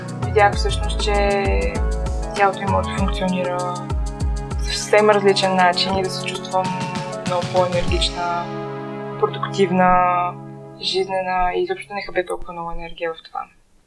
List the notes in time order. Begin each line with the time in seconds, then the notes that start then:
Already playing: B2 D#3 F#3 B3 F#4 C#5 D#5
0.08 low bongo, shaker
0.21 B2 B3 F#4 F#5, cross-stick, mid tom, shaker
0.39 shaker
0.52 A1 C#3 E3 A3 E4 A4 C#5 E5, kick, low conga, shaker
0.69 mid tom, shaker
0.83 low conga, shaker
1.00 cross-stick, low bongo, shaker
1.14 high bongo, shaker
1.31 shaker
1.45 B1, kick, shaker
1.62 low bongo, shaker
1.74 A1 A3 A4 C#5 F#5, kick, low conga, shaker
1.92 shaker
2.06 kick, cross-stick, open hi-hat, high bongo, low bongo, shaker
2.22 D#5 G#5, shaker
2.36 cross-stick, clap, high bongo, shaker
2.53 E5 A5, low bongo, shaker
2.67 F#5 B5, cross-stick, mid tom, shaker
2.83 G#5 C#6, shaker
2.97 C#3 G#3 C#4 D#4 G#4 D#5, kick, shaker
3.14 shaker
3.28 shaker
3.44 cross-stick, shaker
3.59 shaker
3.75 shaker
3.90 kick, cross-stick, shaker
4.06 shaker
4.20 kick, shaker
4.37 shaker
4.51 kick, cross-stick, shaker
4.67 shaker
4.82 shaker
4.98 G#5 C#6, shaker
5.12 F#5 B5, cross-stick, shaker
5.28 D#5 G#5, shaker
5.42 F#3 A3 F#4 A4 C#5, shaker
5.59 shaker
5.73 shaker
5.89 cross-stick, shaker
6.04 shaker
6.20 shaker
6.35 cross-stick, shaker
6.51 shaker
6.65 snare, shaker
6.81 snare, shaker
6.96 C#5, snare, shaker
7.12 E5, shaker
7.27 F#5, snare, shaker
7.43 snare, shaker
7.56 F#3 F#4 A4 C#5 G#5, snare, shaker
7.73 snare, shaker
7.83 C#3 C#4
7.88 C#3 G#3 E4 G#4, kick, crash
7.93 E5